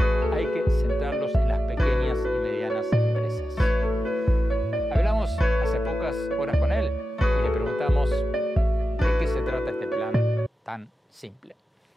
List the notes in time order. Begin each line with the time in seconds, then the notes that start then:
Already playing: A3 E4 C#5
0.00 A1 F#4 G#4 B4
0.22 C#2 A4
0.34 A1
0.44 B4
0.67 A1
0.89 C#5
1.12 D5
1.35 A1 E5
1.77 A1 D4 E4 B4
1.82 F#4
2.02 A4
2.25 B4
2.70 C#5
2.92 A2 D5
3.15 C#5
3.37 C#2
3.57 A1 A3 E4 B4
3.62 C#5
3.82 A4
4.05 B4
4.28 A1
4.50 C#5
4.62 A2
4.73 D5
4.79 A1
4.95 A1 E5
5.30 E2
5.38 A1 A3 E4 B4
5.43 C#5
5.63 A4
5.86 B4
6.31 C#5
6.53 C#2 D5
6.76 C#5
7.18 A1 A3 F#4 B4
7.23 G#4
7.44 C#2 A4
7.56 A1
7.66 B4
7.89 A1
8.11 C#5
8.34 D5
8.56 A1 E5
8.99 A1 D4 E4 B4
9.04 F#4
9.24 A4
9.47 B4
9.92 C#5
10.14 A2 D5
10.37 C#5